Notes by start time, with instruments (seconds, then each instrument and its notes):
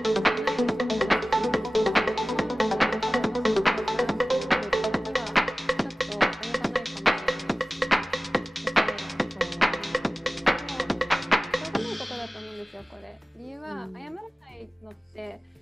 0.05 sub bass A1, synth arpeggio sound A3, open hi-hat
0.16 sub bass A1, synth arpeggio sound G3, closed hi-hat, shaker
0.26 synth arpeggio sound A3, kick, cross-stick, clap, closed hi-hat, shaker
0.37 synth arpeggio sound A3, closed hi-hat, shaker
0.47 sub bass A1, synth arpeggio sound A4, cross-stick, open hi-hat
0.58 sub bass A1, synth arpeggio sound B3, closed hi-hat, shaker
0.69 synth arpeggio sound A3, kick, closed hi-hat, shaker
0.80 synth arpeggio sound B3, cross-stick, closed hi-hat, shaker
0.90 sub bass A1, synth arpeggio sound A3, open hi-hat
1.01 sub bass A1, synth arpeggio sound G3, cross-stick, closed hi-hat, shaker
1.11 synth arpeggio sound A3, kick, clap, closed hi-hat, shaker
1.22 synth arpeggio sound A3, closed hi-hat, shaker
1.32 sub bass A1, synth arpeggio sound A4, cross-stick, open hi-hat
1.44 sub bass A1, synth arpeggio sound B3, closed hi-hat, shaker
1.54 synth arpeggio sound A3, kick, cross-stick, closed hi-hat, shaker
1.65 synth arpeggio sound B3, closed hi-hat, shaker
1.75 sub bass A1, synth arpeggio sound A3, open hi-hat
1.86 sub bass A1, synth arpeggio sound G3, cross-stick, closed hi-hat, shaker
1.96 synth arpeggio sound A3, kick, clap, closed hi-hat, shaker
2.07 synth arpeggio sound A3, cross-stick, closed hi-hat, shaker
2.17 sub bass A1, synth arpeggio sound A4, open hi-hat
2.29 sub bass A1, synth arpeggio sound B3, closed hi-hat, shaker
2.39 synth arpeggio sound A3, kick, cross-stick, closed hi-hat, shaker
2.50 synth arpeggio sound B3, closed hi-hat, shaker
2.60 sub bass A1, synth arpeggio sound A3, cross-stick, open hi-hat
2.71 sub bass A1, synth arpeggio sound G3, closed hi-hat, shaker
2.81 synth arpeggio sound A3, kick, clap, closed hi-hat, shaker
2.92 synth arpeggio sound A3, cross-stick, closed hi-hat, shaker
3.03 sub bass A1, synth arpeggio sound A4, open hi-hat
3.14 sub bass A1, synth arpeggio sound B3, cross-stick, closed hi-hat, shaker
3.24 synth arpeggio sound A3, kick, closed hi-hat, shaker
3.35 synth arpeggio sound B3, closed hi-hat, shaker
3.45 sub bass A1, synth arpeggio sound A3, cross-stick, open hi-hat
3.56 sub bass A1, synth arpeggio sound G3, closed hi-hat, shaker
3.66 synth arpeggio sound A3, kick, cross-stick, clap, closed hi-hat, shaker
3.78 synth arpeggio sound A3, closed hi-hat, shaker
3.88 sub bass A1, synth arpeggio sound A4, open hi-hat
3.99 sub bass A1, synth arpeggio sound B3, cross-stick, closed hi-hat, shaker
4.09 synth arpeggio sound A3, kick, closed hi-hat, shaker
4.20 synth arpeggio sound B3, cross-stick, closed hi-hat, shaker
4.30 sub bass A1, synth arpeggio sound C4, open hi-hat
4.41 sub bass A1, closed hi-hat, shaker
4.51 synth arpeggio sound B3, kick, cross-stick, clap, closed hi-hat, shaker
4.63 closed hi-hat, shaker
4.73 sub bass A1, synth arpeggio sound A4, cross-stick, open hi-hat
4.84 sub bass A1, synth arpeggio sound A3, closed hi-hat, shaker
4.94 kick, cross-stick, closed hi-hat, shaker
5.05 closed hi-hat, shaker
5.15 sub bass A1, cross-stick, open hi-hat
5.27 sub bass A1, closed hi-hat, shaker
5.37 kick, clap, closed hi-hat, shaker
5.48 cross-stick, closed hi-hat, shaker
5.58 sub bass A1, open hi-hat
5.69 sub bass A1, cross-stick, closed hi-hat, shaker
5.79 kick, closed hi-hat, shaker
5.90 closed hi-hat, shaker
6.01 sub bass A1, cross-stick, open hi-hat
6.12 sub bass A1, closed hi-hat, shaker
6.22 kick, cross-stick, clap, closed hi-hat, shaker
6.33 closed hi-hat, shaker
6.43 sub bass A1, open hi-hat
6.54 sub bass A1, cross-stick, closed hi-hat, shaker
6.64 kick, closed hi-hat, shaker
6.76 cross-stick, closed hi-hat, shaker
6.86 sub bass A1, open hi-hat
6.97 sub bass A1, closed hi-hat, shaker
7.07 kick, cross-stick, clap, closed hi-hat, shaker
7.18 closed hi-hat, shaker
7.28 sub bass A1, cross-stick, open hi-hat
7.39 sub bass A1, closed hi-hat, shaker
7.50 kick, closed hi-hat, shaker
7.61 cross-stick, closed hi-hat, shaker
7.71 sub bass A1, open hi-hat
7.82 sub bass A1, cross-stick, closed hi-hat, shaker
7.92 kick, clap, closed hi-hat, shaker
8.03 closed hi-hat, shaker
8.13 sub bass A1, cross-stick, open hi-hat
8.24 sub bass A1, closed hi-hat, shaker
8.35 kick, cross-stick, closed hi-hat, shaker
8.46 closed hi-hat, shaker
8.56 sub bass A1, open hi-hat
8.67 sub bass A1, cross-stick, closed hi-hat, shaker
8.77 kick, clap, closed hi-hat, shaker
8.88 cross-stick, closed hi-hat, shaker
8.98 sub bass A1, open hi-hat
9.10 sub bass A1, closed hi-hat, shaker
9.20 kick, cross-stick, closed hi-hat, shaker
9.31 closed hi-hat, shaker
9.41 sub bass A1, cross-stick, open hi-hat
9.52 sub bass A1, closed hi-hat, shaker
9.62 kick, clap, closed hi-hat, shaker
9.73 cross-stick, closed hi-hat, shaker
9.83 sub bass A1, open hi-hat
9.95 sub bass A1, cross-stick, closed hi-hat, shaker
10.05 kick, closed hi-hat, shaker
10.16 closed hi-hat, shaker
10.26 sub bass A1, cross-stick, open hi-hat
10.37 sub bass A1, closed hi-hat, shaker
10.47 kick, cross-stick, clap, closed hi-hat, shaker
10.59 closed hi-hat, shaker
10.69 sub bass A1, open hi-hat
10.80 sub bass A1, cross-stick, closed hi-hat, shaker
10.90 kick, closed hi-hat, shaker
11.01 cross-stick, closed hi-hat, shaker
11.11 sub bass A1, clap, open hi-hat
11.22 sub bass A1, closed hi-hat, shaker
11.32 kick, cross-stick, clap, closed hi-hat, shaker
11.44 closed hi-hat, shaker
11.54 sub bass A1, cross-stick, open hi-hat
11.65 sub bass A1, closed hi-hat, shaker
11.75 sub bass A1, synth arpeggio sound A3, kick, crash